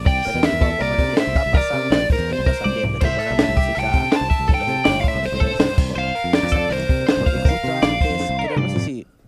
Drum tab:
CC |----------------|----------------|x---------------|--------------x-|
HH |o-o-o-o-o-o-o-o-|o-o-o-o-o-o-----|--o-o-o-o-o-o-o-|o-o-o-o-o-o-o---|
SD |----o------oo---|----o-----------|----o------oo---|----o------oo---|
T1 |----------------|------------o---|----------------|----------------|
T2 |----------------|----------------|----------------|----------------|
FT |----------------|--------------o-|----------------|----------------|
BD |o-----o---o---o-|o-----o---o-----|o-----o---o---o-|o-----o---o---o-|

CC |----------------|----------------|
HH |--o-o-o-o-o-o-o-|o-o-o-o---------|
SD |----o-------o---|----o---o-------|
T1 |----------------|----------------|
T2 |----------------|------------o---|
FT |----------------|--------------o-|
BD |------o---o---o-|o-----o---------|